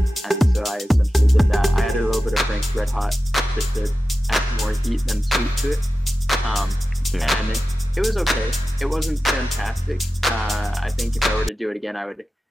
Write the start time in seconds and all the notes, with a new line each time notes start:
0.06 shaker
0.16 open hi-hat, shaker
0.31 cross-stick, closed hi-hat, shaker
0.41 kick, closed hi-hat, shaker
0.55 closed hi-hat, shaker
0.65 open hi-hat, shaker
0.80 closed hi-hat, shaker
0.90 C2, kick, closed hi-hat, shaker
1.05 shaker
1.15 C2, cross-stick, open hi-hat, shaker
1.29 closed hi-hat, shaker
1.39 F1, kick, cross-stick, shaker
1.53 F1, cross-stick, closed hi-hat, shaker
1.64 cross-stick, open hi-hat, shaker
1.78 cross-stick, closed hi-hat, shaker
1.89 F1, shaker
2.13 open hi-hat, shaker
2.28 shaker
2.38 clap, shaker
2.63 open hi-hat, shaker
2.77 shaker
2.87 shaker
3.01 shaker
3.12 open hi-hat, shaker
3.26 shaker
3.36 clap, shaker
3.61 open hi-hat, shaker
3.75 shaker
3.85 shaker
4.10 open hi-hat, shaker
4.24 shaker
4.34 clap, shaker
4.59 open hi-hat, shaker
4.74 shaker
4.84 shaker
4.98 shaker
5.09 open hi-hat, shaker
5.23 shaker
5.33 clap, shaker
5.57 open hi-hat, shaker
5.72 shaker
5.82 shaker
6.07 open hi-hat, shaker
6.21 shaker
6.31 clap, shaker
6.56 open hi-hat, shaker
6.70 shaker
6.81 shaker
6.95 shaker
7.05 open hi-hat, shaker
7.20 shaker
7.30 clap, shaker
7.55 open hi-hat, shaker
7.69 shaker
7.80 shaker
7.94 shaker
8.04 open hi-hat, shaker
8.18 shaker
8.28 clap, shaker
8.53 open hi-hat, shaker
8.67 shaker
8.78 shaker
8.92 shaker
9.02 open hi-hat, shaker
9.16 shaker
9.27 clap, shaker
9.51 open hi-hat, shaker
9.65 shaker
9.76 F1, shaker
10.00 open hi-hat, shaker
10.15 shaker
10.25 clap, shaker
10.50 open hi-hat, shaker
10.64 shaker
10.75 shaker
10.89 shaker
10.99 open hi-hat, shaker
11.13 shaker
11.23 clap, shaker